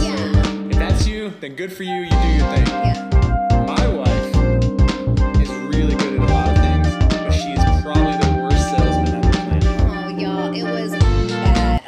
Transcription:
Already playing: G3 D4 D#4 A4
0.17 G2, closed hi-hat
0.34 G2 D#4 G4 A4 D5, kick, closed hi-hat
0.44 snare, clap, closed hi-hat
0.72 G1 D#4 G4 A4 D5, kick, closed hi-hat
0.90 G1, kick, closed hi-hat
1.00 kick, snare
1.85 G5
2.11 A#1 G3 C4 D4 G4 A#4 C5, kick, closed hi-hat, crash
2.39 D4 G4 C5 F5, closed hi-hat
2.56 C2, kick, closed hi-hat
2.66 D4 G4 C5, snare, clap, closed hi-hat
2.84 A#1
2.95 F5, closed hi-hat
3.12 C2 D4 G4 C5, kick, closed hi-hat
3.22 A#1, kick, closed hi-hat
3.50 A#2 G3 C4 D4 G4 A#4 C5, kick, closed hi-hat
3.68 closed hi-hat
3.77 A#1 D5, snare, clap, closed hi-hat
4.06 A1 D4 G4 C5, kick, open hi-hat
4.23 closed hi-hat
4.33 A#1 G3 C4 C#4 D4 G4 A#4 C5, kick, closed hi-hat
4.41 D4
4.62 closed hi-hat
4.78 C2 D4 G4 C5, kick, closed hi-hat
4.89 snare, clap, closed hi-hat
5.07 A#1
5.17 D4 G4 C5, kick, closed hi-hat
5.34 C2, kick, closed hi-hat
5.45 D4 G4 C5, closed hi-hat
5.72 A#1 G3 C4 D4 A#4, closed hi-hat
5.90 D4 G4 C5, closed hi-hat
6.00 snare, clap, closed hi-hat
6.17 A#1 D4 G4 C5
6.28 D#2 F3 D4 D#4 G4 G5, kick, open hi-hat
6.45 D2 F4 G4 D5, closed hi-hat
6.56 D#2 F4 G4 D5, kick, closed hi-hat
6.84 F4 G4 D5 F5, closed hi-hat
7.01 F2 D#5, kick, closed hi-hat
7.11 F4 G4 D5, snare, clap, closed hi-hat
7.29 D#2
7.39 F5, closed hi-hat
7.56 F2 F4 G4 D5 G5, kick, closed hi-hat
7.67 D#2, kick, closed hi-hat
7.95 D#3 F3 D4 D#4 F4 G4 D5, kick, closed hi-hat
8.12 closed hi-hat
8.22 D#2, snare, clap, closed hi-hat
8.50 D2 F4 G4 D5, kick, open hi-hat
8.68 closed hi-hat
8.78 D#2 F3 D4 D#4 F4 F#4 G4 D5, kick, closed hi-hat
8.86 G4
9.06 closed hi-hat
9.23 F2 F4 G4 D5, kick, closed hi-hat
9.33 snare, clap, closed hi-hat
9.51 D#2
9.61 F4 G4 D5, kick, open hi-hat
9.79 F2, kick, closed hi-hat
9.89 F4 G4 D5
10.17 F3 D4 D#4 G4
10.34 F4 G4 D5
10.62 F4 G4 D5
10.90 F4 G4 D5
11.01 G1 A#2 G3 A#3 F4 A4, kick, closed hi-hat, crash, tambourine
11.28 A#3 F4 A4 F5, closed hi-hat, tambourine
11.45 C2, kick, closed hi-hat
11.56 A#1 A#3 F4 A4, snare, clap, closed hi-hat, tambourine

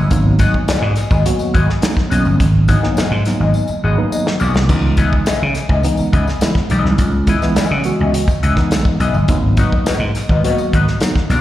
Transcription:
0.11 G#1 F#3 A#3 B3 D#4, kick, closed hi-hat, tambourine
0.39 B3 F#4 G#4 D#5, kick, closed hi-hat, tambourine
0.54 kick
0.68 B3 F#4 G#4 D#5, muted slap bass stroke, snare, closed hi-hat, tambourine
0.82 G#2
0.96 muted clean electric guitar stroke, snare, closed hi-hat, tambourine
1.10 G#1 B3 F#4 G#4 D#5, kick, tambourine
1.26 F#3 A#3 B3 F#4, closed hi-hat, tambourine
1.39 muted clean electric guitar stroke, muted slap bass stroke, tambourine
1.54 G#1 B3 F#4 G#4 D#5, kick, closed hi-hat
1.69 muted clean electric guitar stroke, snare
1.82 F#3 A#3 B3 D#4, muted clean electric guitar stroke, snare, closed hi-hat, tambourine
1.97 kick, snare
2.10 B1 F#3 A#3 B3 C#4 F#4 G#4 D#5, closed hi-hat, tambourine
2.25 G1, muted clean electric guitar stroke, tambourine
2.40 G#1, kick, closed hi-hat, tambourine
2.68 F#3 A#3 B3 D#4 F#4 G#4 D#5, kick, closed hi-hat, tambourine
2.83 F#3 A#3 B3 D#4, snare
2.97 B3 F#4 G#4 D#5, muted slap bass stroke, snare, closed hi-hat, tambourine
3.11 G#2
3.25 F#3 A#3 B3 D#4, muted clean electric guitar stroke, snare, closed hi-hat, tambourine
3.40 G#1 B3 F#4 G#4 D#5
3.54 tambourine
3.68 muted clean electric guitar stroke, muted slap bass stroke, tambourine
3.84 G#1 B3 F#4 G#4 D#5
3.97 F#3 A#3 B3 D#4 B4, muted clean electric guitar stroke
4.12 D#5, muted clean electric guitar stroke, tambourine
4.26 muted clean electric guitar stroke, snare
4.40 B1 B3 F#4 G#4 D#5, tambourine
4.54 C2, muted clean electric guitar stroke, snare, tambourine
4.69 C#2 E3 G#3 B3 D#4, kick, crash, tambourine
4.97 B3 E4 G#4 D#5, kick, closed hi-hat, tambourine
5.13 kick
5.26 B3 E4 G#4 D#5, muted slap bass stroke, snare, closed hi-hat, tambourine
5.42 C#3
5.55 muted clean electric guitar stroke, snare, closed hi-hat, tambourine
5.69 C#2 B3 E4 G#4 D#5, kick
5.83 E3 G#3 B3 D#4, closed hi-hat, tambourine
5.97 muted clean electric guitar stroke, muted slap bass stroke, tambourine
6.13 C#2 B3 E4 G#4 D#5, kick, closed hi-hat
6.27 muted clean electric guitar stroke, snare, tambourine
6.41 E3 G#3 B3 E4, muted clean electric guitar stroke, snare, closed hi-hat, tambourine
6.55 muted clean electric guitar stroke, kick, snare
6.70 B1 E3 G#3 B3 D#4 E4 G#4 D#5, closed hi-hat, tambourine
6.85 C2, muted clean electric guitar stroke, snare
6.98 C#2, kick, closed hi-hat, tambourine
7.27 E3 G#3 B3 E4 G#4 D#5, kick, closed hi-hat, tambourine
7.42 E3 G#3 B3 E4, snare, tambourine
7.56 B3 E4 G#4 D#5, muted slap bass stroke, snare, closed hi-hat, tambourine
7.71 C#3
7.84 E3 G#3 B3 F#4, muted clean electric guitar stroke, closed hi-hat, tambourine
8.00 C#2 B3 E4 G#4 D#5
8.14 closed hi-hat, tambourine
8.28 muted slap bass stroke, muted clean electric guitar stroke, kick, tambourine
8.43 C#2 B3 E4 G#4 D#5, closed hi-hat
8.57 E3 G#3 B3 D#4, muted clean electric guitar stroke, kick, snare, tambourine
8.71 muted clean electric guitar stroke, snare, closed hi-hat, tambourine
8.85 muted clean electric guitar stroke, kick
9.00 B1 B3 E4 G#4 D#5, closed hi-hat, tambourine
9.14 G1, muted clean electric guitar stroke, tambourine
9.28 G#1 F#3 A#3 B3 D#4, kick, closed hi-hat, tambourine
9.57 D#4 F#4 B4 D#5, kick, closed hi-hat, tambourine
9.72 kick
9.85 D#4 F#4 B4 D#5, muted slap bass stroke, snare, closed hi-hat, tambourine
9.99 G#2
10.15 muted clean electric guitar stroke, snare, closed hi-hat, tambourine
10.29 G#1 D#4 F#4 B4 D#5, kick
10.44 F#3 A#3 B3 D#4 F#4 B4 D#5, closed hi-hat, tambourine
10.57 muted slap bass stroke, muted clean electric guitar stroke, tambourine
10.73 G#1 D#4 F#4 B4 D#5, kick, closed hi-hat
10.88 muted clean electric guitar stroke, snare, tambourine
11.00 F#3 A#3 B3 D#4, muted clean electric guitar stroke, snare, closed hi-hat, tambourine
11.16 muted clean electric guitar stroke, kick, snare
11.30 B1 F#3 A#3 B3 D#4 F#4 B4 D#5, closed hi-hat, tambourine

